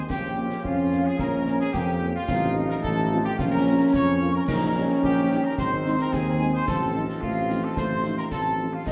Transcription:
0.09 A#1 F3 A#3 C#4 G4 G5, concert bass drum, snare, crash
0.37 A#3 C#4
0.50 snare
0.64 F2 C#4 F4 F5, concert bass drum
0.92 A#3 C#4, snare
1.05 G#4 G#5
1.19 A#1 C#4 A#4 A#5, concert bass drum, snare
1.47 A#3 C#4, snare
1.60 G#4 G#5, snare
1.72 F2 A#3 G4 G5, concert bass drum, snare
2.01 A#3 C#4
2.15 F4 F5
2.28 A1 F3 C4 D#4, concert bass drum, snare, crash
2.56 A3 C4 D#4 F4
2.69 A#4 A#5, snare
2.82 A1 A4 A5, concert bass drum
3.11 C4 D#4 F4
3.24 G4 G5
3.37 A#1 C#4 F4 F5, concert bass drum, snare
3.51 A#4 A#5
3.67 A#3 C#4 F4
3.93 F2 C#5 C#6, concert bass drum, snare
4.21 A#3 C#4 F4
4.34 A#4 A#5
4.48 A#1 D#3 D#4 A#4 A#5, concert bass drum, snare, crash
4.75 G3 C#4 D#4
4.89 snare
5.03 A#1 G4 G5, concert bass drum
5.31 G3 C#4 D#4, snare
5.44 A#4 A#5
5.58 G#1 C4 C5 C6, concert bass drum, snare
5.86 G#3 C4 D#4, snare
5.99 A#4 A#5, snare
6.12 D#2 G#4 G#5, concert bass drum, snare
6.41 G#3 C4 D#4
6.54 C5 C6
6.66 A1 F3 C4 A4 A5, concert bass drum, snare, crash
6.95 F3 C4 D#4
7.10 snare
7.21 A1 A3 F4 F5, concert bass drum
7.50 F3 C4 D#4, snare
7.63 A4 A5
7.76 A1 A3 C5 C6, concert bass drum, snare
8.04 F3 C4 D#4, snare
8.17 A#4 A#5, snare
8.31 A1 C4 A4 A5, concert bass drum, snare
8.58 F3 C4 D#4
8.73 F4 F5
8.85 A#1 F3 A#3 D#4 D#5, concert bass drum, snare, crash

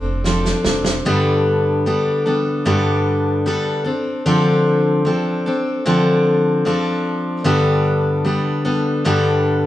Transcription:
Already playing: F1 C4 D4 A4
0.24 F3 C4 D4 A4, snare
0.45 snare
0.65 F1 C4 D4 A4, snare
0.85 snare
1.05 G2 D3 G3 B3 D4 A4
1.86 G3 B3 D4 A4
2.26 G3 B3 D4 A4
2.65 G2 D3 G3 B3 D4 A4
3.46 G3 B3 D4 A4
3.84 C4 D4 A4
4.26 D3 F3 C4 D4 A4
5.05 F3 C4 D4 A4
5.46 C4 D4 A4
5.86 D3 F3 C4 D4 A4
6.65 F3 C4 D4 A4
7.44 G2 D3 G3 B3 D4 A4
8.25 G3 B3 D4 A4
8.65 G3 B3 D4 A4
9.05 G2 D3 G3 B3 D4 A4

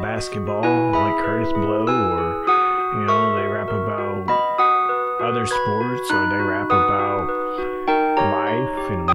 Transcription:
Already playing: B3
0.00 D#5
0.16 F#4
0.32 G#4
0.47 F#4
0.63 E4 B4 G#5
0.93 G#4 E5 B5
1.24 B4
1.55 G#4
1.87 B4 G#5 E6
2.18 G#4
2.47 F#4 F#5 D#6
2.78 F#4
3.08 A#4 E5 C#6
3.38 F#4
3.68 A#4
3.98 F#4
4.28 B3 D#5 B5
4.58 F#4 F#5 D#6
4.89 B4
5.19 F#4
5.51 B4 B5 G#6
5.81 F#4
6.09 D#4 B5 F#6
6.39 F#4
6.70 B4 F#5 D#6
6.99 F#4
7.29 B4
7.58 F#4
7.87 D#4 A#4 G5
8.17 G4 C#5 A#5
8.47 C#5
8.77 G4
9.08 C#5 G5 D#6

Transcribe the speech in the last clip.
basketball like Kurtis Blow or you know, they rap about other sports or they rap about life and